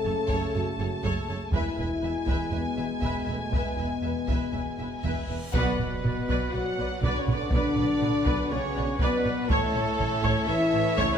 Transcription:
Already playing: trombone section C#3 A3, french horn section A4, violin section A5
0.05 double bass section F#1, cello section F#2, viola section A4, violin section C#5
0.28 double bass section F#1, cello section F#2, viola section A4, violin section C#5, taiko
0.54 double bass section F#1, cello section F#2, french horn section F#4, viola section A4, violin section C#5
0.78 double bass section F#1, cello section F#2, viola section A4, violin section C#5
1.03 double bass section F#1, cello section F#2, viola section A4, violin section C#5, taiko
1.28 double bass section F#1, cello section F#2, viola section A4, violin section C#5
1.51 double bass section E1, cello section E2, trombone section B2 G#3, french horn section E4, viola section B4, violin section E5 G#5, taiko
1.77 double bass section E1, cello section E2, viola section B4, violin section E5
2.02 double bass section E1, cello section E2, viola section B4, violin section E5
2.27 double bass section E1, cello section E2, viola section B4, violin section E5, taiko
2.51 double bass section E1, cello section E2, french horn section B3, viola section B4, violin section E5
2.76 double bass section E1, cello section E2, viola section B4, violin section E5
3.01 double bass section E1, cello section E2, viola section B4, violin section E5, taiko
3.26 double bass section E1, cello section E2, french horn section A3, viola section B4, violin section E5
3.49 double bass section E1, cello section E2, french horn section B3, violin section E5, taiko, reverse cymbal
3.55 viola section B4
3.77 double bass section E1, cello section E2, viola section B4, violin section E5
4.03 double bass section E1, cello section E2, viola section B4, violin section E5
4.27 double bass section E1, cello section E2, viola section B4, violin section E5, taiko
4.52 double bass section E1, cello section E2, viola section B4, violin section E5
4.79 double bass section E1, cello section E2, viola section B4, violin section E5
5.01 double bass section E1, cello section E2, violin section E5, taiko
5.06 viola section B4
5.27 double bass section E1, cello section E2, viola section B4, violin section E5
5.52 double bass section B1, trombone section B2, cello section B2, french horn section B3, string section B3 F#4 B4 F#5, trumpet B4, violin section B4 F#5, viola section B4 D5, taiko, impact
5.79 double bass section B1, cello section B2, viola section B4 D5, taiko low-mid
6.04 double bass section B1, cello section B2, viola section B4 D5, taiko low-mid
6.28 double bass section B1, cello section B2, viola section B4 D5, taiko
6.51 double bass section B1, cello section B2, trombone section F#3, french horn section F#4, viola section B4 D5, trumpet F#5, violin section F#5
6.78 double bass section B1, cello section B2, viola section B4 D5
7.00 double bass section B1, cello section B2, trombone section D3, french horn section D4, violin section D5, trumpet D5, taiko
7.04 viola section B4 D5
7.18 trombone section C#3, french horn section C#4, violin section C#5, trumpet C#5
7.27 double bass section B1, cello section B2, viola section B4 D5, taiko low-mid
7.34 trombone section D3, french horn section D4, violin section D5, trumpet D5
7.49 double bass section B1, cello section B2, trombone section D3, french horn section D4, violin section D5, trumpet D5, taiko
7.55 viola section B4 D5
7.77 double bass section B1, cello section B2, viola section B4 D5, taiko low-mid
8.01 double bass section B1, cello section B2, viola section B4 D5, taiko low-mid
8.26 double bass section B1, cello section B2, viola section B4 D5, taiko
8.50 double bass section B1, cello section B2, trombone section C#3, french horn section C#4, viola section B4 D5, violin section C#5, trumpet C#5
8.76 double bass section B1, cello section B2, viola section B4 D5
8.98 double bass section B1, trombone section B2, cello section B2, french horn section B3, violin section B4, trumpet B4, viola section B4 D5, taiko
9.25 double bass section B1, cello section B2, viola section B4 D5, taiko low-mid
9.48 double bass section A1, trombone section A2, cello section A2, french horn section A3, string section C#4 A4 C#5 E5, violin section A4 C#5 A5, trumpet A4, viola section C#5, taiko
9.74 double bass section A1, cello section A2, viola section C#5, taiko low-mid
9.99 double bass section A1, cello section A2, viola section C#5, taiko low-mid
10.23 double bass section A1, cello section A2, viola section C#5, taiko
10.47 double bass section A1, cello section A2, trombone section E3, french horn section E4, viola section C#5, violin section E5, trumpet E5
10.72 double bass section A1, cello section A2, viola section C#5
10.97 double bass section A1, cello section A2, trombone section C#3, french horn section C#4, violin section C#5, trumpet C#5, viola section C#5, taiko
11.13 trombone section B2, french horn section B3, violin section B4, trumpet B4

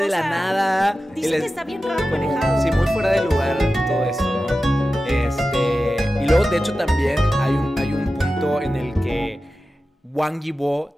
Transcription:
0.20 nylon-string guitar B2
0.36 nylon-string guitar B3 D4 A4
0.50 nylon-string guitar B3 D4 A4
0.65 nylon-string guitar F#2
0.79 nylon-string guitar B3 D4 A4
0.94 nylon-string guitar B3 D4 A4
1.08 nylon-string guitar F#2
1.23 nylon-string guitar B3 E4 F#4
1.38 nylon-string guitar B3 E4 F#4
1.53 nylon-string guitar F#2
1.67 nylon-string guitar A#3 E4 F#4
1.82 nylon-string guitar A#3 E4 F#4, mandolin B4
1.98 upright bass F#1, nylon-string guitar F#3, mandolin A4
2.12 nylon-string guitar C#4 F#4 A4
2.27 nylon-string guitar C#4 F#4 A4
2.41 upright bass C#2, nylon-string guitar C#3, mandolin E5
2.56 nylon-string guitar C#4 F#4 A4
2.72 upright bass F#1, nylon-string guitar C#4 F#4 A4, mandolin D5
2.86 upright bass A1, nylon-string guitar A3, mandolin E5
3.01 nylon-string guitar F#4 A4 C#5
3.15 nylon-string guitar F#4 A4 C#5, mandolin B4
3.30 upright bass E2, nylon-string guitar E3, mandolin A4
3.45 nylon-string guitar F#4 A4 C#5
3.58 upright bass A1, nylon-string guitar F#4 A4 C#5, mandolin G#4
3.74 upright bass B1, nylon-string guitar B3, mandolin F#4
3.89 nylon-string guitar F#4 B4 D5
4.05 nylon-string guitar F#4 B4 D5
4.18 upright bass F#2, nylon-string guitar F#3, mandolin C#5
4.34 nylon-string guitar F#4 B4 D5
4.48 upright bass B1, nylon-string guitar F#4 B4 D5, mandolin B4
4.63 upright bass C#2, nylon-string guitar C#4, mandolin C#5
4.78 nylon-string guitar F#4 A4 C#5
4.93 nylon-string guitar F#4 A4 C#5, mandolin A4
5.07 upright bass C#2, nylon-string guitar C#4, mandolin G#4
5.22 nylon-string guitar G#4 C#5 F5
5.38 upright bass C#2, nylon-string guitar G#4 C#5 F5, mandolin F5
5.53 upright bass C#2, nylon-string guitar C#4, mandolin C#5
5.68 nylon-string guitar B4 C#5 F5
5.85 nylon-string guitar B4 C#5 F5
5.98 upright bass G#1, nylon-string guitar G#3, mandolin G#5
6.15 nylon-string guitar B4 C#5 F5
6.28 upright bass C#2, nylon-string guitar B4 C#5 F5, mandolin F5
6.43 upright bass G#1, nylon-string guitar G#3, mandolin D#5
6.60 nylon-string guitar F#4 G#4 C5
6.74 nylon-string guitar F#4 G#4 C5
6.88 upright bass D#2, nylon-string guitar D#3, mandolin A#5
7.04 nylon-string guitar F#4 G#4 C5
7.17 upright bass G#1, nylon-string guitar F#4 G#4 C5, mandolin D#5
7.32 upright bass C#2, nylon-string guitar C#3, mandolin C#5
7.47 nylon-string guitar C#4 F4 G#4
7.62 nylon-string guitar C#4 F4 G#4
7.77 upright bass G#1, nylon-string guitar G#3, mandolin G#5
7.91 nylon-string guitar C#4 F4 G#4
8.06 upright bass F2, nylon-string guitar C#4 F4 G#4
8.19 upright bass F#2, nylon-string guitar F#3, mandolin F#5
8.36 nylon-string guitar E4 F#4 A4
8.51 nylon-string guitar E4 F#4 A4
8.65 upright bass C#2, nylon-string guitar C#3
8.80 nylon-string guitar E4 F#4 A4
8.95 upright bass F#2, nylon-string guitar E4 F#4 A4
9.09 upright bass F#1, nylon-string guitar F#2 C#3 C#4 F#4 A4 E5

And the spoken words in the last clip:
de la nada. Dice que está bien raro manejado. Sí, muy fuera de lugar todo esto, ¿no? Este, y luego, de hecho, también hay un, hay un punto en el que Wang Yibo